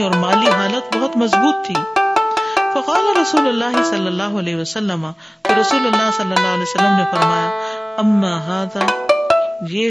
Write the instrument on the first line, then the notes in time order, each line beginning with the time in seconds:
pipa
Already playing: A3
0.12 B4
0.33 A4
0.45 B2 D5
0.51 B4
0.93 E4
1.33 G4
1.75 A4
1.96 G4
2.16 A4
2.37 A4
2.57 G4
2.95 A4
3.15 G4
3.37 A4
3.74 E3 E4
5.45 G3
5.49 G4
5.71 A4
5.93 A4
6.36 B4
6.78 G4
7.16 A3
7.22 A4
8.81 B2
8.88 B4
9.09 D5
9.30 E5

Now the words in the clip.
اور مالی حالت بہت مضبوط تھی۔ فقال رسول اللہ صلی اللہ علیہ وسلم۔ تو رسول اللہ صلی اللہ علیہ وسلم نے فرمایا اما ہادا یہ